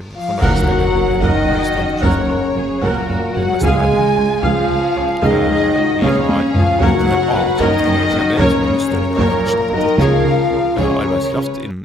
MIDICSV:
0, 0, Header, 1, 14, 480
1, 0, Start_track
1, 0, Key_signature, 6, "major"
1, 0, Tempo, 532387
1, 386, Time_signature, 6, 3, 24, 8
1, 10555, End_track
2, 0, Start_track
2, 0, Title_t, "Flute"
2, 0, Program_c, 0, 73
2, 136, Note_on_c, 0, 77, 76
2, 371, Note_on_c, 0, 78, 107
2, 385, Note_off_c, 0, 77, 0
2, 1110, Note_on_c, 0, 75, 106
2, 1123, Note_off_c, 0, 78, 0
2, 1828, Note_off_c, 0, 75, 0
2, 1833, Note_on_c, 0, 73, 88
2, 2542, Note_off_c, 0, 73, 0
2, 2579, Note_on_c, 0, 70, 88
2, 3031, Note_off_c, 0, 70, 0
2, 3037, Note_on_c, 0, 78, 96
2, 3259, Note_off_c, 0, 78, 0
2, 3264, Note_on_c, 0, 80, 112
2, 3994, Note_on_c, 0, 77, 102
2, 4007, Note_off_c, 0, 80, 0
2, 4710, Note_off_c, 0, 77, 0
2, 4723, Note_on_c, 0, 75, 109
2, 5424, Note_on_c, 0, 73, 97
2, 5438, Note_off_c, 0, 75, 0
2, 5879, Note_off_c, 0, 73, 0
2, 5884, Note_on_c, 0, 77, 102
2, 6120, Note_on_c, 0, 78, 109
2, 6133, Note_off_c, 0, 77, 0
2, 6594, Note_off_c, 0, 78, 0
2, 6843, Note_on_c, 0, 75, 121
2, 7562, Note_on_c, 0, 73, 96
2, 7576, Note_off_c, 0, 75, 0
2, 8283, Note_off_c, 0, 73, 0
2, 8288, Note_on_c, 0, 70, 97
2, 8754, Note_off_c, 0, 70, 0
2, 8767, Note_on_c, 0, 75, 99
2, 8999, Note_off_c, 0, 75, 0
2, 9017, Note_on_c, 0, 77, 101
2, 9718, Note_off_c, 0, 77, 0
2, 9735, Note_on_c, 0, 73, 97
2, 10446, Note_off_c, 0, 73, 0
2, 10555, End_track
3, 0, Start_track
3, 0, Title_t, "Violin section"
3, 0, Program_c, 1, 48
3, 140, Note_on_c, 1, 77, 72
3, 364, Note_on_c, 1, 78, 101
3, 368, Note_off_c, 1, 77, 0
3, 1086, Note_on_c, 1, 75, 109
3, 1101, Note_off_c, 1, 78, 0
3, 1807, Note_off_c, 1, 75, 0
3, 1812, Note_on_c, 1, 73, 88
3, 2540, Note_on_c, 1, 70, 89
3, 2545, Note_off_c, 1, 73, 0
3, 3017, Note_on_c, 1, 78, 91
3, 3027, Note_off_c, 1, 70, 0
3, 3252, Note_on_c, 1, 80, 101
3, 3265, Note_off_c, 1, 78, 0
3, 3977, Note_on_c, 1, 77, 105
3, 3981, Note_off_c, 1, 80, 0
3, 4701, Note_off_c, 1, 77, 0
3, 4725, Note_on_c, 1, 75, 100
3, 5419, Note_off_c, 1, 75, 0
3, 5433, Note_on_c, 1, 73, 96
3, 5903, Note_on_c, 1, 77, 98
3, 5904, Note_off_c, 1, 73, 0
3, 6123, Note_on_c, 1, 78, 114
3, 6141, Note_off_c, 1, 77, 0
3, 6831, Note_off_c, 1, 78, 0
3, 6862, Note_on_c, 1, 75, 124
3, 7557, Note_on_c, 1, 73, 101
3, 7573, Note_off_c, 1, 75, 0
3, 8280, Note_off_c, 1, 73, 0
3, 8290, Note_on_c, 1, 70, 98
3, 8764, Note_off_c, 1, 70, 0
3, 8781, Note_on_c, 1, 75, 96
3, 9011, Note_off_c, 1, 75, 0
3, 9017, Note_on_c, 1, 77, 95
3, 9718, Note_off_c, 1, 77, 0
3, 9732, Note_on_c, 1, 73, 91
3, 10459, Note_off_c, 1, 73, 0
3, 10555, End_track
4, 0, Start_track
4, 0, Title_t, "Viola section"
4, 0, Program_c, 2, 48
4, 377, Note_on_c, 2, 70, 108
4, 379, Note_on_c, 2, 78, 86
4, 607, Note_off_c, 2, 70, 0
4, 608, Note_off_c, 2, 78, 0
4, 623, Note_on_c, 2, 70, 68
4, 623, Note_on_c, 2, 78, 56
4, 695, Note_off_c, 2, 70, 0
4, 695, Note_off_c, 2, 78, 0
4, 862, Note_on_c, 2, 66, 62
4, 862, Note_on_c, 2, 73, 63
4, 934, Note_off_c, 2, 66, 0
4, 934, Note_off_c, 2, 73, 0
4, 1098, Note_on_c, 2, 70, 92
4, 1100, Note_on_c, 2, 78, 87
4, 1329, Note_off_c, 2, 70, 0
4, 1330, Note_off_c, 2, 78, 0
4, 1340, Note_on_c, 2, 78, 65
4, 1346, Note_on_c, 2, 70, 71
4, 1412, Note_off_c, 2, 78, 0
4, 1418, Note_off_c, 2, 70, 0
4, 1583, Note_on_c, 2, 66, 71
4, 1583, Note_on_c, 2, 73, 79
4, 1655, Note_off_c, 2, 73, 0
4, 1656, Note_off_c, 2, 66, 0
4, 1824, Note_on_c, 2, 78, 97
4, 1831, Note_on_c, 2, 70, 101
4, 2053, Note_off_c, 2, 78, 0
4, 2057, Note_off_c, 2, 70, 0
4, 2077, Note_on_c, 2, 70, 59
4, 2079, Note_on_c, 2, 78, 54
4, 2150, Note_off_c, 2, 70, 0
4, 2151, Note_off_c, 2, 78, 0
4, 2307, Note_on_c, 2, 73, 72
4, 2312, Note_on_c, 2, 66, 63
4, 2379, Note_off_c, 2, 73, 0
4, 2384, Note_off_c, 2, 66, 0
4, 2553, Note_on_c, 2, 70, 91
4, 2554, Note_on_c, 2, 78, 80
4, 2778, Note_off_c, 2, 70, 0
4, 2778, Note_off_c, 2, 78, 0
4, 2800, Note_on_c, 2, 78, 75
4, 2803, Note_on_c, 2, 70, 68
4, 2872, Note_off_c, 2, 78, 0
4, 2875, Note_off_c, 2, 70, 0
4, 3038, Note_on_c, 2, 73, 72
4, 3045, Note_on_c, 2, 66, 81
4, 3110, Note_off_c, 2, 73, 0
4, 3117, Note_off_c, 2, 66, 0
4, 3279, Note_on_c, 2, 68, 102
4, 3281, Note_on_c, 2, 77, 94
4, 3499, Note_off_c, 2, 68, 0
4, 3500, Note_off_c, 2, 77, 0
4, 3512, Note_on_c, 2, 77, 57
4, 3513, Note_on_c, 2, 68, 61
4, 3584, Note_off_c, 2, 77, 0
4, 3585, Note_off_c, 2, 68, 0
4, 3746, Note_on_c, 2, 65, 66
4, 3749, Note_on_c, 2, 73, 63
4, 3818, Note_off_c, 2, 65, 0
4, 3822, Note_off_c, 2, 73, 0
4, 3991, Note_on_c, 2, 68, 92
4, 3992, Note_on_c, 2, 77, 91
4, 4214, Note_off_c, 2, 68, 0
4, 4215, Note_off_c, 2, 77, 0
4, 4227, Note_on_c, 2, 77, 76
4, 4231, Note_on_c, 2, 68, 74
4, 4299, Note_off_c, 2, 77, 0
4, 4303, Note_off_c, 2, 68, 0
4, 4472, Note_on_c, 2, 65, 81
4, 4474, Note_on_c, 2, 73, 76
4, 4544, Note_off_c, 2, 65, 0
4, 4546, Note_off_c, 2, 73, 0
4, 4702, Note_on_c, 2, 68, 107
4, 4706, Note_on_c, 2, 77, 90
4, 4927, Note_off_c, 2, 68, 0
4, 4929, Note_off_c, 2, 77, 0
4, 4953, Note_on_c, 2, 77, 68
4, 4960, Note_on_c, 2, 68, 70
4, 5025, Note_off_c, 2, 77, 0
4, 5032, Note_off_c, 2, 68, 0
4, 5202, Note_on_c, 2, 73, 76
4, 5205, Note_on_c, 2, 65, 73
4, 5274, Note_off_c, 2, 73, 0
4, 5277, Note_off_c, 2, 65, 0
4, 5437, Note_on_c, 2, 68, 110
4, 5437, Note_on_c, 2, 77, 91
4, 5652, Note_off_c, 2, 68, 0
4, 5652, Note_off_c, 2, 77, 0
4, 5674, Note_on_c, 2, 77, 80
4, 5678, Note_on_c, 2, 68, 76
4, 5746, Note_off_c, 2, 77, 0
4, 5750, Note_off_c, 2, 68, 0
4, 5920, Note_on_c, 2, 65, 78
4, 5925, Note_on_c, 2, 73, 80
4, 5992, Note_off_c, 2, 65, 0
4, 5997, Note_off_c, 2, 73, 0
4, 6146, Note_on_c, 2, 70, 94
4, 6151, Note_on_c, 2, 73, 108
4, 6365, Note_off_c, 2, 70, 0
4, 6367, Note_off_c, 2, 73, 0
4, 6393, Note_on_c, 2, 73, 66
4, 6399, Note_on_c, 2, 70, 73
4, 6466, Note_off_c, 2, 73, 0
4, 6471, Note_off_c, 2, 70, 0
4, 6622, Note_on_c, 2, 66, 75
4, 6623, Note_on_c, 2, 70, 81
4, 6694, Note_off_c, 2, 66, 0
4, 6695, Note_off_c, 2, 70, 0
4, 6837, Note_on_c, 2, 70, 111
4, 6840, Note_on_c, 2, 73, 98
4, 7066, Note_off_c, 2, 70, 0
4, 7068, Note_off_c, 2, 73, 0
4, 7077, Note_on_c, 2, 73, 81
4, 7079, Note_on_c, 2, 70, 79
4, 7149, Note_off_c, 2, 73, 0
4, 7151, Note_off_c, 2, 70, 0
4, 7308, Note_on_c, 2, 70, 84
4, 7310, Note_on_c, 2, 66, 88
4, 7380, Note_off_c, 2, 70, 0
4, 7382, Note_off_c, 2, 66, 0
4, 7560, Note_on_c, 2, 70, 106
4, 7565, Note_on_c, 2, 73, 119
4, 7787, Note_off_c, 2, 70, 0
4, 7790, Note_off_c, 2, 73, 0
4, 7803, Note_on_c, 2, 70, 73
4, 7803, Note_on_c, 2, 73, 74
4, 7875, Note_off_c, 2, 70, 0
4, 7875, Note_off_c, 2, 73, 0
4, 8044, Note_on_c, 2, 66, 86
4, 8045, Note_on_c, 2, 70, 81
4, 8116, Note_off_c, 2, 66, 0
4, 8117, Note_off_c, 2, 70, 0
4, 8284, Note_on_c, 2, 70, 104
4, 8286, Note_on_c, 2, 73, 108
4, 8506, Note_off_c, 2, 70, 0
4, 8507, Note_off_c, 2, 73, 0
4, 8522, Note_on_c, 2, 70, 88
4, 8524, Note_on_c, 2, 73, 93
4, 8595, Note_off_c, 2, 70, 0
4, 8596, Note_off_c, 2, 73, 0
4, 8772, Note_on_c, 2, 66, 83
4, 8772, Note_on_c, 2, 70, 76
4, 8844, Note_off_c, 2, 66, 0
4, 8844, Note_off_c, 2, 70, 0
4, 9012, Note_on_c, 2, 73, 100
4, 9015, Note_on_c, 2, 68, 108
4, 9231, Note_off_c, 2, 73, 0
4, 9232, Note_off_c, 2, 68, 0
4, 9247, Note_on_c, 2, 68, 69
4, 9247, Note_on_c, 2, 73, 67
4, 9319, Note_off_c, 2, 68, 0
4, 9319, Note_off_c, 2, 73, 0
4, 9488, Note_on_c, 2, 65, 64
4, 9489, Note_on_c, 2, 68, 73
4, 9560, Note_off_c, 2, 65, 0
4, 9561, Note_off_c, 2, 68, 0
4, 9721, Note_on_c, 2, 73, 84
4, 9724, Note_on_c, 2, 68, 95
4, 9948, Note_off_c, 2, 73, 0
4, 9950, Note_off_c, 2, 68, 0
4, 9964, Note_on_c, 2, 68, 70
4, 9967, Note_on_c, 2, 73, 66
4, 10036, Note_off_c, 2, 68, 0
4, 10039, Note_off_c, 2, 73, 0
4, 10211, Note_on_c, 2, 68, 72
4, 10215, Note_on_c, 2, 65, 67
4, 10283, Note_off_c, 2, 68, 0
4, 10287, Note_off_c, 2, 65, 0
4, 10555, End_track
5, 0, Start_track
5, 0, Title_t, "Violin section"
5, 0, Program_c, 3, 48
5, 378, Note_on_c, 3, 70, 93
5, 1072, Note_off_c, 3, 70, 0
5, 1103, Note_on_c, 3, 66, 90
5, 1827, Note_on_c, 3, 73, 88
5, 1830, Note_off_c, 3, 66, 0
5, 2070, Note_on_c, 3, 70, 90
5, 2072, Note_off_c, 3, 73, 0
5, 2314, Note_off_c, 3, 70, 0
5, 2319, Note_on_c, 3, 68, 78
5, 2556, Note_on_c, 3, 66, 89
5, 2558, Note_off_c, 3, 68, 0
5, 3264, Note_on_c, 3, 65, 82
5, 3274, Note_off_c, 3, 66, 0
5, 3987, Note_off_c, 3, 65, 0
5, 3990, Note_on_c, 3, 68, 93
5, 4693, Note_off_c, 3, 68, 0
5, 4700, Note_on_c, 3, 70, 84
5, 4935, Note_on_c, 3, 68, 97
5, 4938, Note_off_c, 3, 70, 0
5, 5175, Note_off_c, 3, 68, 0
5, 5178, Note_on_c, 3, 66, 86
5, 5420, Note_off_c, 3, 66, 0
5, 5421, Note_on_c, 3, 68, 98
5, 6123, Note_off_c, 3, 68, 0
5, 6140, Note_on_c, 3, 70, 98
5, 6371, Note_on_c, 3, 73, 106
5, 6379, Note_off_c, 3, 70, 0
5, 6613, Note_off_c, 3, 73, 0
5, 6613, Note_on_c, 3, 71, 97
5, 6852, Note_off_c, 3, 71, 0
5, 6855, Note_on_c, 3, 70, 103
5, 7089, Note_on_c, 3, 68, 95
5, 7092, Note_off_c, 3, 70, 0
5, 7321, Note_on_c, 3, 66, 98
5, 7329, Note_off_c, 3, 68, 0
5, 7546, Note_on_c, 3, 70, 104
5, 7560, Note_off_c, 3, 66, 0
5, 7792, Note_on_c, 3, 68, 96
5, 7797, Note_off_c, 3, 70, 0
5, 8027, Note_on_c, 3, 70, 116
5, 8039, Note_off_c, 3, 68, 0
5, 9712, Note_on_c, 3, 68, 80
5, 9714, Note_off_c, 3, 70, 0
5, 9956, Note_off_c, 3, 68, 0
5, 9961, Note_on_c, 3, 70, 82
5, 10208, Note_off_c, 3, 70, 0
5, 10212, Note_on_c, 3, 71, 73
5, 10456, Note_off_c, 3, 71, 0
5, 10555, End_track
6, 0, Start_track
6, 0, Title_t, "French horn section"
6, 0, Program_c, 4, 60
6, 144, Note_on_c, 4, 65, 81
6, 370, Note_off_c, 4, 65, 0
6, 385, Note_on_c, 4, 66, 108
6, 1111, Note_off_c, 4, 66, 0
6, 1124, Note_on_c, 4, 63, 114
6, 1840, Note_off_c, 4, 63, 0
6, 1851, Note_on_c, 4, 61, 92
6, 2535, Note_on_c, 4, 58, 98
6, 2565, Note_off_c, 4, 61, 0
6, 2988, Note_on_c, 4, 66, 98
6, 3025, Note_off_c, 4, 58, 0
6, 3251, Note_off_c, 4, 66, 0
6, 3255, Note_on_c, 4, 68, 111
6, 3968, Note_off_c, 4, 68, 0
6, 3992, Note_on_c, 4, 65, 109
6, 4694, Note_off_c, 4, 65, 0
6, 4716, Note_on_c, 4, 63, 114
6, 5414, Note_off_c, 4, 63, 0
6, 5440, Note_on_c, 4, 61, 124
6, 5904, Note_on_c, 4, 65, 126
6, 5908, Note_off_c, 4, 61, 0
6, 6136, Note_on_c, 4, 66, 124
6, 6141, Note_off_c, 4, 65, 0
6, 6837, Note_off_c, 4, 66, 0
6, 6856, Note_on_c, 4, 63, 127
6, 7556, Note_off_c, 4, 63, 0
6, 7564, Note_on_c, 4, 61, 108
6, 8283, Note_off_c, 4, 61, 0
6, 8307, Note_on_c, 4, 58, 119
6, 8773, Note_off_c, 4, 58, 0
6, 8781, Note_on_c, 4, 63, 118
6, 9011, Note_off_c, 4, 63, 0
6, 9027, Note_on_c, 4, 65, 112
6, 9716, Note_on_c, 4, 61, 106
6, 9737, Note_off_c, 4, 65, 0
6, 10451, Note_off_c, 4, 61, 0
6, 10555, End_track
7, 0, Start_track
7, 0, Title_t, "Trombone section"
7, 0, Program_c, 5, 61
7, 151, Note_on_c, 5, 53, 77
7, 374, Note_off_c, 5, 53, 0
7, 380, Note_on_c, 5, 54, 113
7, 1106, Note_on_c, 5, 51, 116
7, 1109, Note_off_c, 5, 54, 0
7, 1831, Note_off_c, 5, 51, 0
7, 1834, Note_on_c, 5, 49, 81
7, 2542, Note_off_c, 5, 49, 0
7, 2558, Note_on_c, 5, 46, 98
7, 3023, Note_on_c, 5, 54, 94
7, 3027, Note_off_c, 5, 46, 0
7, 3268, Note_off_c, 5, 54, 0
7, 3275, Note_on_c, 5, 56, 108
7, 3978, Note_off_c, 5, 56, 0
7, 3987, Note_on_c, 5, 53, 115
7, 4692, Note_off_c, 5, 53, 0
7, 4707, Note_on_c, 5, 51, 110
7, 5424, Note_off_c, 5, 51, 0
7, 5431, Note_on_c, 5, 49, 107
7, 5894, Note_off_c, 5, 49, 0
7, 5898, Note_on_c, 5, 53, 98
7, 6135, Note_on_c, 5, 54, 117
7, 6138, Note_off_c, 5, 53, 0
7, 6837, Note_off_c, 5, 54, 0
7, 6856, Note_on_c, 5, 51, 127
7, 7560, Note_on_c, 5, 49, 104
7, 7570, Note_off_c, 5, 51, 0
7, 8149, Note_off_c, 5, 49, 0
7, 8302, Note_on_c, 5, 46, 117
7, 8755, Note_on_c, 5, 51, 108
7, 8761, Note_off_c, 5, 46, 0
7, 8998, Note_off_c, 5, 51, 0
7, 9003, Note_on_c, 5, 53, 100
7, 9711, Note_off_c, 5, 53, 0
7, 9723, Note_on_c, 5, 49, 100
7, 10440, Note_off_c, 5, 49, 0
7, 10555, End_track
8, 0, Start_track
8, 0, Title_t, "Timpani"
8, 0, Program_c, 6, 47
8, 372, Note_on_c, 6, 42, 121
8, 1069, Note_off_c, 6, 42, 0
8, 3257, Note_on_c, 6, 49, 111
8, 3948, Note_off_c, 6, 49, 0
8, 6139, Note_on_c, 6, 42, 119
8, 6817, Note_off_c, 6, 42, 0
8, 8994, Note_on_c, 6, 49, 105
8, 9684, Note_off_c, 6, 49, 0
8, 10555, End_track
9, 0, Start_track
9, 0, Title_t, "Cello section"
9, 0, Program_c, 7, 48
9, 384, Note_on_c, 7, 42, 100
9, 456, Note_off_c, 7, 42, 0
9, 621, Note_on_c, 7, 42, 68
9, 693, Note_off_c, 7, 42, 0
9, 866, Note_on_c, 7, 42, 68
9, 939, Note_off_c, 7, 42, 0
9, 1100, Note_on_c, 7, 42, 99
9, 1172, Note_off_c, 7, 42, 0
9, 1350, Note_on_c, 7, 42, 70
9, 1422, Note_off_c, 7, 42, 0
9, 1584, Note_on_c, 7, 42, 69
9, 1656, Note_off_c, 7, 42, 0
9, 1829, Note_on_c, 7, 42, 97
9, 1901, Note_off_c, 7, 42, 0
9, 2068, Note_on_c, 7, 42, 61
9, 2140, Note_off_c, 7, 42, 0
9, 2303, Note_on_c, 7, 42, 69
9, 2375, Note_off_c, 7, 42, 0
9, 2545, Note_on_c, 7, 42, 92
9, 2617, Note_off_c, 7, 42, 0
9, 2782, Note_on_c, 7, 42, 70
9, 2854, Note_off_c, 7, 42, 0
9, 3024, Note_on_c, 7, 42, 68
9, 3096, Note_off_c, 7, 42, 0
9, 3270, Note_on_c, 7, 37, 98
9, 3342, Note_off_c, 7, 37, 0
9, 3517, Note_on_c, 7, 37, 65
9, 3589, Note_off_c, 7, 37, 0
9, 3760, Note_on_c, 7, 37, 73
9, 3832, Note_off_c, 7, 37, 0
9, 3994, Note_on_c, 7, 37, 95
9, 4066, Note_off_c, 7, 37, 0
9, 4235, Note_on_c, 7, 37, 70
9, 4307, Note_off_c, 7, 37, 0
9, 4474, Note_on_c, 7, 37, 72
9, 4547, Note_off_c, 7, 37, 0
9, 4718, Note_on_c, 7, 37, 103
9, 4790, Note_off_c, 7, 37, 0
9, 4956, Note_on_c, 7, 37, 70
9, 5028, Note_off_c, 7, 37, 0
9, 5197, Note_on_c, 7, 37, 74
9, 5269, Note_off_c, 7, 37, 0
9, 5433, Note_on_c, 7, 37, 109
9, 5505, Note_off_c, 7, 37, 0
9, 5668, Note_on_c, 7, 37, 82
9, 5740, Note_off_c, 7, 37, 0
9, 5912, Note_on_c, 7, 37, 78
9, 5984, Note_off_c, 7, 37, 0
9, 6149, Note_on_c, 7, 42, 107
9, 6221, Note_off_c, 7, 42, 0
9, 6389, Note_on_c, 7, 42, 74
9, 6461, Note_off_c, 7, 42, 0
9, 6618, Note_on_c, 7, 42, 81
9, 6690, Note_off_c, 7, 42, 0
9, 6853, Note_on_c, 7, 42, 115
9, 6925, Note_off_c, 7, 42, 0
9, 7089, Note_on_c, 7, 42, 87
9, 7161, Note_off_c, 7, 42, 0
9, 7324, Note_on_c, 7, 42, 81
9, 7396, Note_off_c, 7, 42, 0
9, 7568, Note_on_c, 7, 42, 120
9, 7640, Note_off_c, 7, 42, 0
9, 7805, Note_on_c, 7, 42, 77
9, 7877, Note_off_c, 7, 42, 0
9, 8038, Note_on_c, 7, 42, 80
9, 8110, Note_off_c, 7, 42, 0
9, 8289, Note_on_c, 7, 42, 104
9, 8361, Note_off_c, 7, 42, 0
9, 8521, Note_on_c, 7, 42, 83
9, 8593, Note_off_c, 7, 42, 0
9, 8753, Note_on_c, 7, 42, 77
9, 8825, Note_off_c, 7, 42, 0
9, 8999, Note_on_c, 7, 49, 108
9, 9072, Note_off_c, 7, 49, 0
9, 9244, Note_on_c, 7, 49, 71
9, 9316, Note_off_c, 7, 49, 0
9, 9479, Note_on_c, 7, 49, 72
9, 9551, Note_off_c, 7, 49, 0
9, 9725, Note_on_c, 7, 49, 91
9, 9797, Note_off_c, 7, 49, 0
9, 9971, Note_on_c, 7, 49, 66
9, 10043, Note_off_c, 7, 49, 0
9, 10220, Note_on_c, 7, 49, 58
9, 10293, Note_off_c, 7, 49, 0
9, 10555, End_track
10, 0, Start_track
10, 0, Title_t, "Double bass section"
10, 0, Program_c, 8, 48
10, 377, Note_on_c, 8, 30, 92
10, 449, Note_off_c, 8, 30, 0
10, 623, Note_on_c, 8, 30, 68
10, 695, Note_off_c, 8, 30, 0
10, 859, Note_on_c, 8, 30, 66
10, 932, Note_off_c, 8, 30, 0
10, 1098, Note_on_c, 8, 30, 102
10, 1170, Note_off_c, 8, 30, 0
10, 1347, Note_on_c, 8, 30, 64
10, 1419, Note_off_c, 8, 30, 0
10, 1587, Note_on_c, 8, 30, 67
10, 1659, Note_off_c, 8, 30, 0
10, 1822, Note_on_c, 8, 30, 100
10, 1894, Note_off_c, 8, 30, 0
10, 2074, Note_on_c, 8, 30, 63
10, 2146, Note_off_c, 8, 30, 0
10, 2319, Note_on_c, 8, 30, 63
10, 2391, Note_off_c, 8, 30, 0
10, 2547, Note_on_c, 8, 30, 95
10, 2619, Note_off_c, 8, 30, 0
10, 2789, Note_on_c, 8, 30, 67
10, 2861, Note_off_c, 8, 30, 0
10, 3030, Note_on_c, 8, 30, 69
10, 3102, Note_off_c, 8, 30, 0
10, 3262, Note_on_c, 8, 37, 92
10, 3334, Note_off_c, 8, 37, 0
10, 3509, Note_on_c, 8, 37, 67
10, 3582, Note_off_c, 8, 37, 0
10, 3751, Note_on_c, 8, 37, 69
10, 3824, Note_off_c, 8, 37, 0
10, 3994, Note_on_c, 8, 37, 97
10, 4066, Note_off_c, 8, 37, 0
10, 4238, Note_on_c, 8, 37, 66
10, 4310, Note_off_c, 8, 37, 0
10, 4471, Note_on_c, 8, 37, 69
10, 4544, Note_off_c, 8, 37, 0
10, 4713, Note_on_c, 8, 37, 102
10, 4785, Note_off_c, 8, 37, 0
10, 4955, Note_on_c, 8, 37, 71
10, 5028, Note_off_c, 8, 37, 0
10, 5192, Note_on_c, 8, 37, 68
10, 5264, Note_off_c, 8, 37, 0
10, 5434, Note_on_c, 8, 37, 99
10, 5507, Note_off_c, 8, 37, 0
10, 5673, Note_on_c, 8, 37, 67
10, 5745, Note_off_c, 8, 37, 0
10, 5907, Note_on_c, 8, 37, 75
10, 5979, Note_off_c, 8, 37, 0
10, 6152, Note_on_c, 8, 30, 103
10, 6224, Note_off_c, 8, 30, 0
10, 6381, Note_on_c, 8, 30, 78
10, 6453, Note_off_c, 8, 30, 0
10, 6627, Note_on_c, 8, 30, 80
10, 6699, Note_off_c, 8, 30, 0
10, 6867, Note_on_c, 8, 30, 110
10, 6939, Note_off_c, 8, 30, 0
10, 7096, Note_on_c, 8, 30, 72
10, 7169, Note_off_c, 8, 30, 0
10, 7327, Note_on_c, 8, 30, 79
10, 7399, Note_off_c, 8, 30, 0
10, 7568, Note_on_c, 8, 30, 113
10, 7640, Note_off_c, 8, 30, 0
10, 7804, Note_on_c, 8, 30, 78
10, 7877, Note_off_c, 8, 30, 0
10, 8042, Note_on_c, 8, 30, 82
10, 8114, Note_off_c, 8, 30, 0
10, 8281, Note_on_c, 8, 30, 116
10, 8353, Note_off_c, 8, 30, 0
10, 8519, Note_on_c, 8, 30, 67
10, 8591, Note_off_c, 8, 30, 0
10, 8757, Note_on_c, 8, 30, 75
10, 8829, Note_off_c, 8, 30, 0
10, 8991, Note_on_c, 8, 37, 100
10, 9063, Note_off_c, 8, 37, 0
10, 9246, Note_on_c, 8, 37, 75
10, 9318, Note_off_c, 8, 37, 0
10, 9480, Note_on_c, 8, 37, 67
10, 9552, Note_off_c, 8, 37, 0
10, 9729, Note_on_c, 8, 37, 96
10, 9802, Note_off_c, 8, 37, 0
10, 9967, Note_on_c, 8, 37, 59
10, 10039, Note_off_c, 8, 37, 0
10, 10208, Note_on_c, 8, 37, 57
10, 10280, Note_off_c, 8, 37, 0
10, 10555, End_track
11, 0, Start_track
11, 0, Title_t, "Cymbal swell"
11, 0, Program_c, 10, 119
11, 0, Note_on_c, 10, 60, 43
11, 382, Note_off_c, 10, 60, 0
11, 10555, End_track
12, 0, Start_track
12, 0, Title_t, "Sub drop"
12, 0, Program_c, 11, 103
12, 378, Note_on_c, 11, 60, 82
12, 1830, Note_off_c, 11, 60, 0
12, 10555, End_track
13, 0, Start_track
13, 0, Title_t, "Taiko and cinematic ensemble drums"
13, 379, Note_on_c, 9, 41, 114
13, 469, Note_off_c, 9, 41, 0
13, 1106, Note_on_c, 9, 41, 95
13, 1196, Note_off_c, 9, 41, 0
13, 1831, Note_on_c, 9, 41, 108
13, 1921, Note_off_c, 9, 41, 0
13, 2070, Note_on_c, 9, 37, 44
13, 2160, Note_off_c, 9, 37, 0
13, 2555, Note_on_c, 9, 41, 91
13, 2645, Note_off_c, 9, 41, 0
13, 3276, Note_on_c, 9, 41, 106
13, 3366, Note_off_c, 9, 41, 0
13, 3995, Note_on_c, 9, 41, 88
13, 4085, Note_off_c, 9, 41, 0
13, 4476, Note_on_c, 9, 37, 44
13, 4567, Note_off_c, 9, 37, 0
13, 4710, Note_on_c, 9, 41, 109
13, 4801, Note_off_c, 9, 41, 0
13, 5428, Note_on_c, 9, 48, 94
13, 5519, Note_off_c, 9, 48, 0
13, 5671, Note_on_c, 9, 48, 90
13, 5761, Note_off_c, 9, 48, 0
13, 5899, Note_on_c, 9, 43, 106
13, 5990, Note_off_c, 9, 43, 0
13, 6141, Note_on_c, 9, 41, 108
13, 6231, Note_off_c, 9, 41, 0
13, 6852, Note_on_c, 9, 41, 92
13, 6942, Note_off_c, 9, 41, 0
13, 7563, Note_on_c, 9, 41, 109
13, 7654, Note_off_c, 9, 41, 0
13, 8280, Note_on_c, 9, 41, 88
13, 8370, Note_off_c, 9, 41, 0
13, 8997, Note_on_c, 9, 41, 115
13, 9087, Note_off_c, 9, 41, 0
13, 9724, Note_on_c, 9, 41, 85
13, 9814, Note_off_c, 9, 41, 0
13, 10555, End_track
14, 0, Start_track
14, 0, Title_t, "Drums"
14, 385, Note_on_c, 9, 35, 84
14, 385, Note_on_c, 9, 49, 84
14, 475, Note_off_c, 9, 35, 0
14, 475, Note_off_c, 9, 49, 0
14, 10555, End_track
0, 0, End_of_file